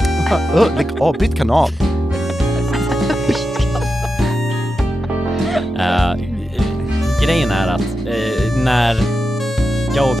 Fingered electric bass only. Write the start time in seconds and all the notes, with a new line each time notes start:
0.00 D#2
1.20 D#2
1.80 D#2
2.10 F2
2.40 A#1
3.59 A#1
4.19 A#2
4.79 F1
5.99 F1
6.59 F1
6.89 D2
7.05 C2
7.19 A#1
8.38 A#1
8.98 A#2
9.58 A#1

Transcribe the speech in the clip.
Öh, lägg av, byt kanal! Eh, grejen är att uh, när jag och